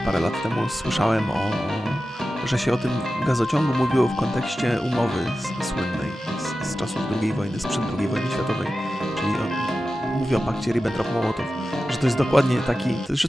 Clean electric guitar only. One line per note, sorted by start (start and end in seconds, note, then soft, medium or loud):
0.00 0.31 G4 medium
0.34 0.51 A#4 medium
0.52 0.98 C5 medium
1.03 1.08 A#4 medium
1.19 1.34 B4 medium
1.35 1.52 B4 medium
1.52 1.68 D5 medium
1.70 1.75 A#4 medium
1.87 2.18 B4 medium
2.21 2.36 A#4 medium
2.38 2.43 B4 medium
2.54 3.02 D#5 medium
3.06 3.21 C5 medium
3.22 3.57 C5 medium
3.57 3.72 A#4 medium
3.75 3.90 C5 medium
3.91 4.38 G5 loud
4.43 4.58 F5 medium
4.60 4.94 F5 medium
4.94 5.11 F4 medium
5.11 5.27 G4 medium
5.27 5.32 D#5 loud
5.44 5.49 C5 medium
5.60 5.65 A#4 medium
5.78 6.45 C5 loud
6.45 7.60 B4 medium
8.16 8.47 C5 medium
8.16 8.47 D#5 medium
8.49 8.55 C5 medium
8.49 8.54 D#5 loud
8.66 9.13 G4 medium
8.66 9.16 C5 medium
9.17 9.33 G#4 medium
9.17 9.35 C5 medium
9.34 9.50 F4 medium
9.34 9.51 A#4 medium
9.51 9.67 G#4 medium
9.51 9.68 C5 medium
9.68 10.16 F4 medium
9.68 10.15 G#4 medium
10.88 11.19 G4 medium
10.88 11.22 A#4 medium
11.22 11.38 G#4 medium
11.22 11.39 C5 medium
11.39 11.86 A#4 medium
11.39 11.88 D5 medium
11.89 11.94 D5 medium
11.89 11.94 F5 loud
12.06 12.21 C5 medium
12.06 12.22 F5 loud
12.22 12.54 C5 medium
12.22 12.57 D#5 loud
12.56 13.06 G#4 medium
12.56 13.06 C5 medium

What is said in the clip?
parę lat temu słyszałem o, że się o tym gazociągu mówiło w kontekście umowy słynnej z, z czasów II wojny, sprzed II wojny światowej, czyli o, mówię o pakcie Ribbentrop-Mołotow, że to jest dokładnie taki, że